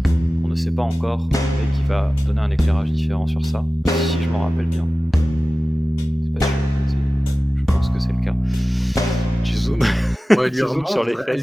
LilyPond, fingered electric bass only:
\new Staff \with { instrumentName = "Fingered electric bass" } { \clef bass \time 12/8 \key cis \dorian \tempo 4. = 47 e,4. cis,4. dis,4. e,4. | dis,4. cis,4. b,,4. ais,,4. | }